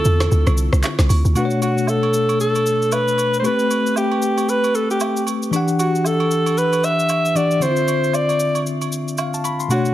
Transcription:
Already playing: D3 C4 E4 F4 A4
0.05 E2, shaker
0.20 cross-stick, snare, high agogo, shaker
0.31 D2, shaker
0.46 C2, cross-stick, high agogo, shaker
0.58 shaker
0.73 C2, cross-stick, shaker
0.83 clap, high agogo, low woodblock, shaker
0.99 C2, cross-stick, snare, shaker
1.09 D2, open hi-hat, high agogo, shaker
1.25 D2, shaker
1.34 B2 A3 D4 F#4, high agogo, shaker
1.39 B4
1.45 C#5
1.50 shaker
1.62 F#4, high agogo, shaker
1.78 shaker
1.87 A4, low woodblock, shaker
2.03 high agogo
2.14 shaker
2.29 high agogo, shaker
2.40 A4, shaker
2.55 high agogo, shaker
2.66 shaker
2.82 shaker
2.92 B4, high agogo, low woodblock, shaker
3.08 shaker
3.18 high agogo, shaker
3.34 shaker
3.39 A3 C5
3.44 C4 G4 B4, high agogo, shaker
3.59 shaker
3.71 high agogo, shaker
3.86 shaker
3.96 G4, low woodblock, shaker
4.12 high agogo
4.22 shaker
4.38 high agogo, shaker
4.49 B4, shaker
4.64 high agogo, shaker
4.75 A4, shaker
4.91 G4, shaker
5.00 high agogo, low woodblock, shaker
5.17 shaker
5.27 high agogo, shaker
5.43 shaker
5.51 E3 D4 G4, high agogo, shaker
5.56 F#5
5.68 shaker
5.79 F#4, high agogo, shaker
5.95 shaker
6.05 A4, low woodblock, shaker
6.20 high agogo
6.31 shaker
6.46 high agogo, shaker
6.58 B4, shaker
6.73 high agogo, shaker
6.84 E5, shaker
6.99 shaker
7.09 high agogo, low woodblock, shaker
7.25 shaker
7.35 E3 D4 G4 D5 F#5, high agogo, shaker
7.51 shaker
7.60 D3 C4 E4 C5, high agogo, shaker
7.65 E5
7.70 F4
7.76 shaker
7.88 high agogo, shaker
8.04 shaker
8.13 D5, low woodblock, shaker
8.29 high agogo, shaker
8.40 shaker
8.55 high agogo, shaker
8.66 shaker
8.81 high agogo, shaker
8.92 shaker
9.08 shaker
9.18 F5, high agogo, low woodblock, shaker
9.34 A5, shaker
9.44 B5, high agogo, shaker
9.60 C6, shaker
9.68 B2 A3 D4 F#4, high agogo, shaker
9.74 C#5
9.85 shaker

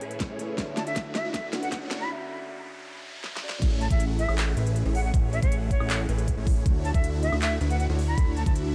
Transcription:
Already playing: A2 E3 A3 E4 G#4 C#5 E5 F#5, riser
0.01 A3 C#4 E4 G#4 B4, closed hi-hat
0.11 closed hi-hat
0.20 kick, snare, closed hi-hat
0.30 A3 C#4 E4 G#4 C#5
0.38 A3 E4 G#4 B4, closed hi-hat
0.56 D2 D3 A3 D4 E4 F#4 C#5 E5, kick, snare, closed hi-hat
0.60 E5
0.77 A5, snare, closed hi-hat
0.87 A3 D4 E4 F#4 E5, closed hi-hat
0.96 kick, snare, closed hi-hat
1.15 E5, snare, closed hi-hat
1.25 A3 D4 E4 F#4 E5
1.34 E5, kick, snare, closed hi-hat
1.52 D3 A3 C#4 D4 E4 F#4 B4 F#5, snare, closed hi-hat
1.63 F#5, closed hi-hat
1.72 F#5, kick, snare, closed hi-hat
1.81 A3 D4 E4 F#4 C#5
1.91 snare, closed hi-hat
2.01 B5
2.08 D3 C#4 F#4
2.12 E5
3.24 snare
3.37 snare
3.42 D3 C#4 F#4 D5
3.49 snare
3.62 A1 A3 C#4 E4 G#4 C#5, kick, closed hi-hat, crash
3.81 A5, closed hi-hat
3.91 A1 A3 C#4 E4 G#4 E5 F#5, kick, closed hi-hat
4.00 closed hi-hat
4.19 E5, closed hi-hat
4.29 A1 A3 C#4 E4 G#4 F#5, high woodblock
4.38 clap, closed hi-hat
4.57 A1 A3 C#4 E4 G#4 B4, closed hi-hat
4.67 closed hi-hat
4.76 closed hi-hat
4.85 A1 A3 C#4 E4 G#4 C#5
4.95 F#5, open hi-hat
5.05 F#5
5.14 A1 A3 C#4 E4 G#4 C#5, kick, closed hi-hat
5.33 E5, closed hi-hat
5.42 A1 A3 C#4 G#4 C#5 F#5, kick, closed hi-hat
5.52 closed hi-hat
5.71 C#5, kick, closed hi-hat
5.80 A1 A3 C#4 E4 G#4 F#5, high woodblock
5.90 clap, closed hi-hat
6.09 A1 A3 C#4 E4 G#4 B4, closed hi-hat
6.18 closed hi-hat
6.28 kick, closed hi-hat
6.37 A1 A3 C#4 E4 G#4 C#5
6.47 kick, open hi-hat
6.66 D2 A3 D4 E4 F#4 C#5, kick, closed hi-hat
6.85 A5, closed hi-hat
6.94 D2 A3 E4 F#4 E5, kick, closed hi-hat
7.04 closed hi-hat
7.22 E5, closed hi-hat
7.32 D2 A3 D4 E4 F#4 E5, high woodblock
7.42 E5, clap, closed hi-hat
7.61 D2 A3 D4 E4 F#4 B4, closed hi-hat
7.70 F#5, closed hi-hat
7.79 F#5, closed hi-hat
7.89 D2 A3 D4 E4 F#4 C#5
7.99 open hi-hat
8.08 B5
8.18 D2 A3 D4 E4 F#4, kick, closed hi-hat
8.36 A5, closed hi-hat
8.46 D2 A3 E4 F#4 E5 A5, kick, closed hi-hat
8.56 closed hi-hat

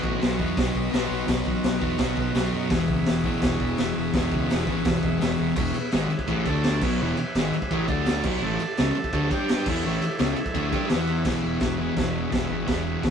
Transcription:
Already playing: B2 F#3 B3 F#4 B4 D#5
0.03 A1, kick
0.21 B1, snare, open hi-hat
0.38 E2 B2 F#3 B3, kick
0.57 B1, kick, snare, open hi-hat
0.75 B1, kick
0.91 B1 B2 F#3, snare, open hi-hat
0.95 B3
1.10 B1
1.27 B1 B2 F#3 B3, kick, snare, open hi-hat
1.46 A1, kick
1.63 B1, snare, open hi-hat
1.80 E2 B2 F#3 B3, kick
1.98 B1, kick, snare, open hi-hat
2.17 B1, kick
2.34 B1 B2 F#3 B3, snare, open hi-hat
2.53 F#2
2.70 E1 E2 B2 E3 G#4 B4 E5, kick, snare, open hi-hat
2.88 C#2, kick
3.05 E1, snare, open hi-hat
3.24 A1 B2 E3, kick
3.28 E2
3.42 E1, kick, snare, open hi-hat
3.60 E1, kick
3.77 E1 E2 B2 E3, snare, open hi-hat
3.98 E1
4.13 E1 E2 B2, kick, snare, open hi-hat
4.18 E3
4.32 C#2, kick
4.50 E1, snare, open hi-hat
4.66 A1 E2 B2 E3, kick
4.85 E1, kick, snare, open hi-hat
5.03 E1, kick
5.19 E1 E2 B2 E3, snare, open hi-hat
5.40 E1
5.56 E1 E2 B2 E3 G#4 B4 E5, kick, crash
5.74 muted distorted electric guitar stroke, muted fingered electric bass stroke, ride
5.92 G#1 G#2 D#3 G#3, snare, ride
6.09 muted distorted electric guitar stroke, muted fingered electric bass stroke, ride
6.19 kick
6.28 A1 A2 E3 A3, kick, ride
6.44 D2 D3 A3 D4 A4 D5 A5, kick, ride
6.64 snare, ride
6.80 B1 B2 F#3 B4 E5 G#5, kick, crash
6.85 B3
7.01 E1 E2 B2 E3
7.17 muted distorted electric guitar stroke, muted fingered electric bass stroke, ride
7.35 G#1 G#2 D#3 G#3, snare, ride
7.53 muted fingered electric bass stroke, muted distorted electric guitar stroke, ride
7.62 kick
7.71 A1 A2 E3 A3, kick, ride
7.87 D2 D3 A3 D4 A4 D5 A5, kick, ride
8.06 snare, ride
8.23 B1 B2 F#3 B3, kick, crash
8.42 A1 A2 E3 A3 A4 E5 A5
8.59 muted fingered electric bass stroke, muted distorted electric guitar stroke, ride
8.77 C#2 C#3 G#3 C#4, snare, ride
8.95 muted fingered electric bass stroke, muted distorted electric guitar stroke, ride
9.04 kick
9.13 D2 D3 A3 D4, kick, ride
9.31 G2 G3 D4 G4 D5 G5, kick, ride
9.49 snare, ride
9.66 E2 E3 B3 E4 A4 E5, kick, crash
9.70 E4
9.85 A1 A2 E3 A3
10.02 muted distorted electric guitar stroke, muted fingered electric bass stroke, ride
10.19 C#2 C#3 G#3 C#4, snare, ride
10.36 muted distorted electric guitar stroke, muted fingered electric bass stroke, ride
10.46 kick
10.54 D2 D3 A3 D4, kick, ride
10.71 G2 G3 D4 G4, kick, ride
10.89 E2 E3 B3 E4 B4 E5, snare, ride
11.07 ride
11.25 E1 E2 B2 E3 G#4 B4 E5, kick, snare, crash
11.45 E1
11.60 E1 E2 B2 E3, kick, snare, crash
11.78 B2 E3
11.95 E1 E2 B2 E3, kick, snare, crash
12.31 E1 E2 B2 E3, kick, snare, crash
12.50 G#1 B2 E3
12.67 E1 E2 B2 E3, kick, snare, crash
13.03 D2 E2 B2 E3, kick, snare, crash

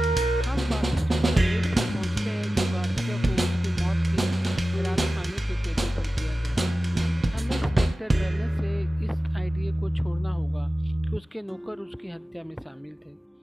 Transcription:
Already playing: D#2 A#4
0.03 ride
0.16 B1, kick, hi-hat pedal, ride
0.43 ride
0.55 C#2, snare
0.70 snare
0.83 snare
0.95 D#2, floor tom, hi-hat pedal
1.10 snare
1.23 snare
1.36 F2, kick, crash
1.63 ride
1.76 A#2, kick, snare, hi-hat pedal, ride
1.89 G#2
2.03 F2, ride
2.16 G#2, kick, ride
2.43 ride
2.56 F#2, kick, snare, hi-hat pedal, ride
2.84 ride
2.97 A#2, kick, ride
3.24 kick, ride
3.37 F2, kick, snare, hi-hat pedal, ride
3.64 ride
3.77 E2, kick, ride
4.05 ride
4.17 F#2, kick, snare, hi-hat pedal, ride
4.31 snare
4.44 snare, ride
4.57 F2, kick, ride
4.85 ride
4.97 D#2, kick, snare, hi-hat pedal, ride
5.24 D#2, ride
5.37 G#1, kick, ride
5.64 ride
5.77 F#1, kick, snare, hi-hat pedal, ride
6.04 ride
6.17 A#1, kick, ride
6.45 ride
6.57 F2, kick, snare, hi-hat pedal, ride
6.84 ride
6.96 E2, kick, snare, ride
7.23 E2, kick, ride
7.35 C#2, hi-hat pedal
7.50 snare
7.63 floor tom
7.76 D#2, kick, snare
8.10 D#2, kick, crash

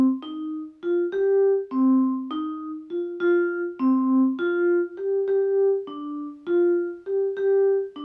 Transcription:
0.23 D#4
0.83 F4
1.12 G4
1.71 C4
2.31 D#4
2.90 F4
3.20 F4
3.79 C4
4.39 F4
4.97 G4
5.28 G4
5.87 D4
6.47 F4
7.06 G4
7.37 G4
7.96 D4

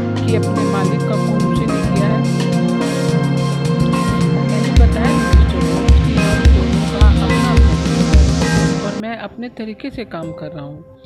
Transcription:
Already playing: G#2 D#3 A#3 C4 F4 F5
0.15 muted clean electric guitar stroke, cross-stick
0.27 C#3 F3 A#3 C5 C6, closed hi-hat, mid tom, riser
0.43 closed hi-hat
0.56 C#4 A#4 C5, open hi-hat
0.84 closed hi-hat, mid tom
1.00 closed hi-hat
1.13 open hi-hat
1.27 muted clean electric guitar stroke, closed hi-hat
1.40 muted clean electric guitar stroke, closed hi-hat, mid tom
1.56 closed hi-hat, high conga
1.68 C#3 F3 A#3 C#4 A#4 D#5, open hi-hat
1.83 closed hi-hat, low conga
1.96 closed hi-hat, mid tom
2.11 muted clean electric guitar stroke
2.24 muted clean electric guitar stroke, open hi-hat
2.40 cross-stick, closed hi-hat
2.51 C#3 F3 A#3, closed hi-hat, mid tom
2.68 closed hi-hat
2.80 C#4 A#4 D#5, open hi-hat
3.09 closed hi-hat, mid tom
3.24 closed hi-hat
3.37 open hi-hat
3.52 muted clean electric guitar stroke, closed hi-hat
3.64 muted clean electric guitar stroke, closed hi-hat, mid tom
3.80 closed hi-hat, high conga
3.92 C#3 F3 A#3 C#4 A#4 C5, open hi-hat
4.08 closed hi-hat, low conga
4.21 closed hi-hat, mid tom
4.36 muted clean electric guitar stroke
4.48 muted clean electric guitar stroke, open hi-hat
4.64 cross-stick, closed hi-hat
4.76 D#3 A#3 C4, kick, closed hi-hat, mid tom
4.92 closed hi-hat
5.05 G4 G#4 C5, open hi-hat, mid tom
5.33 kick, mid tom
5.49 closed hi-hat
5.61 open hi-hat, mid tom
5.76 muted clean electric guitar stroke, closed hi-hat
5.88 muted clean electric guitar stroke, kick, closed hi-hat, mid tom
6.04 closed hi-hat, high conga
6.16 D#3 A#3 C4 G4 G#4 D#5, open hi-hat, mid tom
6.32 closed hi-hat, low conga
6.45 kick, closed hi-hat, mid tom
6.60 muted clean electric guitar stroke
6.72 muted clean electric guitar stroke, open hi-hat, mid tom
6.88 closed hi-hat
7.00 D#3 A#3 C4, kick, closed hi-hat, mid tom
7.16 closed hi-hat, mid tom
7.29 G4 G#4 C5, open hi-hat, mid tom
7.44 closed hi-hat, mid tom
7.57 kick, closed hi-hat, mid tom
7.72 closed hi-hat, mid tom
7.86 open hi-hat, mid tom
8.00 muted clean electric guitar stroke, closed hi-hat, mid tom
8.13 muted clean electric guitar stroke, kick, closed hi-hat, mid tom, high conga
8.28 closed hi-hat, mid tom, high conga
8.41 G4 G#4 A#4, open hi-hat, mid tom
8.56 D#3 G3 A#3 C4, closed hi-hat, mid tom, low conga

